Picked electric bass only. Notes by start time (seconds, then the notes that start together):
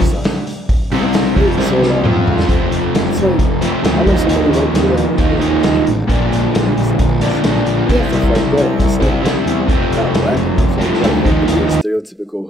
0.91 C2
1.36 F1
1.57 C2
2.03 F2
2.49 F1
2.72 F1
2.95 F1
3.18 F1
3.39 F1
3.84 D2
4.06 D#2
4.29 D#2
4.51 D#2
4.74 D#2
5.19 D#2
5.43 D#2
5.66 D#2
5.88 A1
6.10 A#1
6.33 A#1
6.56 A#1
6.78 A#1
7.00 A#1
7.46 A#1
7.67 A#1
7.89 C2
8.13 C2
8.34 C2
8.79 C2
9.02 C2
9.24 C2
9.46 E2
9.69 F1
9.91 F1
10.13 F1
10.35 F1
10.59 F1
11.04 D2
11.26 D#2
11.48 D#2
11.71 D#2